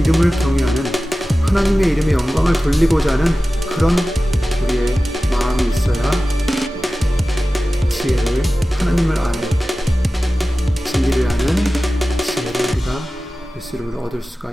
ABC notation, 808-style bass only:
X:1
M:4/4
L:1/8
Q:1/4=168
K:Em
V:1 name="808-style bass" clef=bass
B,,,4 z3 D,, | E,,,4 z E,,,2 D,,, | E,,,4 z3 D,,, | E,,,4 z E,,,2 D,,, |
G,,,4 z3 =F,,, | G,,,4 z G,,,2 =F,,, | G,,,4 z3 B,,, | B,,,4 z B,,,2 A,,, |
B,,,4 z3 E,,, | z8 |]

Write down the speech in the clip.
이름을 경외하는 하나님의 이름의 영광을 돌리고자 하는 그런 우리의 마음이 있어야 어, 지혜를 하나님을 아는 어, 진리를 아는 지혜를 우리가 예수 이름으로 얻을 수가